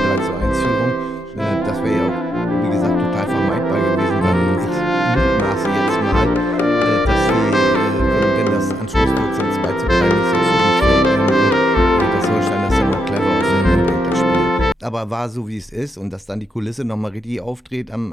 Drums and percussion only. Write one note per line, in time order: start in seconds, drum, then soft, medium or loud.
0.07 davul high soft
0.18 davul high medium
0.41 davul low medium
0.54 davul high soft
0.65 davul high medium
0.79 davul high soft
5.17 davul low medium
5.30 davul high soft
5.40 davul high medium
5.54 davul high soft
5.65 davul high medium
5.78 davul high soft
5.88 davul high medium
6.12 davul low medium
6.26 davul high soft
6.36 davul high medium
6.50 davul high soft
6.59 davul high medium
6.72 davul high soft
6.82 davul high medium
7.05 davul low medium
7.18 davul high soft
7.29 davul high medium
7.42 davul high soft
7.53 davul high medium
7.65 davul high soft
7.75 davul high medium
7.99 davul low medium
8.12 davul high soft
8.22 davul high medium
8.36 davul high soft
8.47 davul high medium
8.60 davul high soft
8.71 davul high medium
8.84 davul high soft
8.94 davul low medium
9.06 davul high soft
9.17 davul high medium
9.40 davul high medium
9.64 davul high medium
9.86 davul low medium
10.01 davul high soft
10.11 davul high medium
10.35 davul high medium
10.59 davul high medium
10.82 davul low medium
10.95 davul high soft
11.05 davul high medium
11.28 davul high medium
11.52 davul high medium
11.77 davul low medium
12.00 davul high medium
12.13 davul high soft
12.24 davul high medium
12.36 davul high soft
12.47 davul high medium
12.60 davul high soft
12.69 davul low medium
12.83 davul high soft
12.93 davul high medium
13.16 davul high medium
13.41 davul high medium
13.65 davul low medium
13.78 davul high soft
13.88 davul high medium
14.12 davul high medium
14.35 davul high medium
14.59 davul low medium